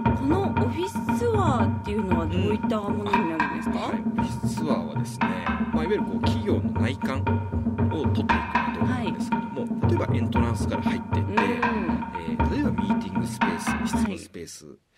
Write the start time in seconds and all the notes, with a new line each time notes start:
0.05 taiko, taiko low-mid, taiko mid, taiko high, high woodblock
0.30 taiko low-mid, taiko mid, high woodblock
0.44 taiko high, high woodblock
0.56 taiko low-mid, taiko mid, taiko high, high woodblock
0.83 high woodblock
0.96 taiko high, high woodblock
1.08 taiko low-mid, taiko mid, taiko high, high woodblock
1.21 taiko low-mid, taiko mid
1.33 taiko, taiko low-mid, taiko mid, taiko high, high woodblock
1.46 taiko low-mid, taiko mid, taiko high, high woodblock
1.58 taiko low-mid, taiko mid, taiko high, high woodblock
1.86 taiko, high woodblock
1.99 high woodblock
2.10 taiko, taiko low-mid, taiko high, high woodblock
2.23 taiko low-mid
2.35 taiko low-mid, taiko high
2.50 taiko high, high woodblock
2.63 taiko high, high woodblock
2.88 taiko low-mid, taiko high, high woodblock
3.13 taiko rim, taiko high, high woodblock
3.40 taiko rim, taiko, taiko high
3.54 taiko high
3.66 taiko, taiko high, high woodblock
3.92 taiko high, high woodblock
4.06 taiko high
4.17 taiko, taiko mid, taiko high, high woodblock
4.30 taiko mid
4.43 taiko mid, taiko high
4.57 taiko high, high woodblock
4.70 taiko high, high woodblock
4.95 taiko mid, taiko high, high woodblock
5.21 taiko rim, taiko high, high woodblock
5.46 taiko rim, taiko, taiko high
5.60 taiko high
5.73 taiko, taiko high, high woodblock
5.85 high woodblock
5.98 taiko high, high woodblock
6.13 taiko high
6.24 taiko, taiko low-mid, taiko high, high woodblock
6.49 taiko low-mid, taiko high
6.64 taiko high
6.76 taiko low-mid, taiko high, high woodblock
7.02 taiko high, high woodblock
7.14 taiko low-mid
7.27 taiko low-mid, taiko high, high woodblock
7.52 taiko, taiko low-mid, taiko high
7.65 taiko low-mid, taiko high
7.78 taiko, taiko low-mid, taiko high, high woodblock
7.91 high woodblock
8.04 taiko low-mid, taiko high, high woodblock
8.17 taiko high
8.29 taiko rim, taiko, taiko high, high woodblock
8.55 taiko rim, taiko high
8.67 taiko high, high woodblock
8.81 taiko low-mid, taiko mid, taiko high, high woodblock
9.06 taiko high, high woodblock
9.19 taiko high
9.32 taiko high, high woodblock
9.58 taiko high
9.70 taiko high
9.83 taiko low-mid, taiko mid, taiko high, high woodblock
9.97 high woodblock
10.08 taiko low-mid, taiko mid, taiko high
10.21 taiko high
10.34 taiko, taiko low-mid, taiko high, high woodblock
10.47 taiko low-mid
10.60 taiko low-mid, taiko high
10.74 taiko high, high woodblock
10.86 taiko high, high woodblock
11.11 taiko low-mid, taiko high, high woodblock
11.37 taiko rim, taiko high, high woodblock
11.62 taiko rim, taiko, taiko high
11.76 taiko high
11.88 taiko, taiko high, high woodblock
12.02 high woodblock
12.15 high woodblock
12.28 taiko high
12.39 taiko, taiko mid, taiko high, high woodblock
12.52 taiko mid
12.65 taiko mid, taiko high
12.78 taiko high, high woodblock
12.90 taiko high, high woodblock
13.15 taiko mid, taiko high, high woodblock
13.41 taiko rim, taiko high, high woodblock
13.67 taiko rim, taiko, taiko high
13.80 taiko high
13.93 taiko, taiko high, high woodblock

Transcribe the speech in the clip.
このオフィスツアーっていうのはどういったものになるんですか、はい、オフィスツアーはですね、まあ、いわゆるこう企業の内観を撮っていくような動画なんですけども、例えばエントランスから入っていって、うん。えー例えばミーティングスペース執務スペース、